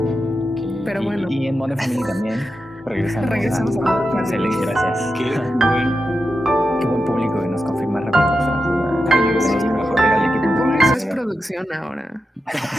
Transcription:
Already playing: A1 C3 B3 E4 A4
1.95 C5 B5
2.02 E6 A6
2.96 A1
3.20 B3
3.44 C3
3.66 G4
3.86 A4 E5 B5 E6
4.12 B3
4.35 A4
4.56 B4
4.75 A4 F#5 C6 F#6
4.99 B3
5.21 G4
5.43 B3
5.61 A1 G5 D6 G6
5.85 C4
6.07 F3
6.28 G4
6.46 A4 D5 A5 D6
6.70 C4
6.90 A4
7.10 B4
7.32 A4
7.53 C4
7.74 G4
7.94 C4
8.13 D2 F5 C6 F6
8.39 C4
8.65 F3
8.90 E4
9.11 A4 C6 G6 C7
9.35 C4
9.57 A4
9.81 B4
9.97 A4 A5 E6 A6
10.21 C4
10.43 E4
10.62 C4
10.80 C2 C6 G6 C7

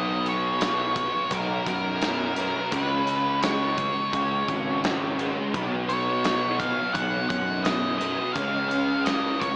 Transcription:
Already playing: B1 B2 F#3 B3 D#5
0.26 C#5, closed hi-hat
0.61 snare, closed hi-hat
0.96 kick, closed hi-hat
1.31 B1 A#4, kick, closed hi-hat
1.66 F#2 A#4, kick, closed hi-hat
2.02 snare, closed hi-hat
2.36 B2 F#3 B3, closed hi-hat
2.71 C#2 C#3 G#3 C#4 A#4, kick, closed hi-hat
2.84 B4
3.07 closed hi-hat
3.43 C#5, snare, closed hi-hat
3.78 kick, closed hi-hat
4.13 C#2, kick, closed hi-hat
4.48 G#1, kick, closed hi-hat
4.84 snare, closed hi-hat
5.18 C#3 G#3 C#4, closed hi-hat
5.53 B1 B2 F#3 B3, kick, closed hi-hat
5.89 C#5, closed hi-hat
6.24 snare, closed hi-hat
6.59 F5, kick, closed hi-hat
6.94 B1 F#5, kick, closed hi-hat
7.29 F#2 F#5, kick, closed hi-hat
7.64 D#5, snare, closed hi-hat
7.98 B2 F#3 B3 D#5, closed hi-hat
8.33 C#2 C#3 G#3 C#4 F5, kick, closed hi-hat
8.69 F5, closed hi-hat
9.05 D#5, snare, closed hi-hat
9.40 C#5, kick, closed hi-hat

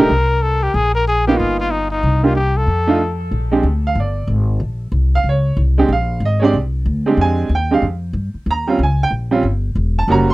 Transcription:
Already playing: A#4
0.09 C2
0.42 A4
0.63 G4
0.74 A#1 G#4
0.95 A#4
1.07 G#4
1.27 A#3 B3 D#4 F4 G4
1.38 G1 F4
1.60 F4
1.71 D#4
1.91 D#4
2.03 C2
2.23 A#3 D4 D#4 F4 G4
2.35 G4
2.57 A4
2.67 F2
2.87 A3 D4 D#4 F4
3.31 A#1
3.52 G#3 C4 D4 G4
3.63 D2
3.87 F5
3.95 G1
4.00 D5
4.27 G#1
4.60 A#1
4.92 C2
5.15 F5
5.24 C#2
5.29 C#5
5.57 C2
5.78 G#3 C4 D4 G4
5.88 A#1
5.93 F5
6.20 G#1
6.25 D#5
6.40 G#3 C4 D4 G4 C#5
6.44 D5
6.53 C2
6.86 D2
7.06 G#3 C4 D4 G4
7.17 F2
7.21 G#5
7.49 D#2
7.55 G5
7.71 G#3 C4 D4 G4 F5
7.82 F2
8.13 G2
8.34 muted upright bass stroke
8.46 D#2
8.51 A#5
8.67 G3 C4 C#4 F4
8.79 C#2
8.83 G#5
9.03 G5
9.11 A#1
9.31 G3 C4 C#4 F4
9.43 G1
9.75 E1
9.99 A5
10.08 F#1 G3 A#3 C#4 F#4 A#5
10.30 C6

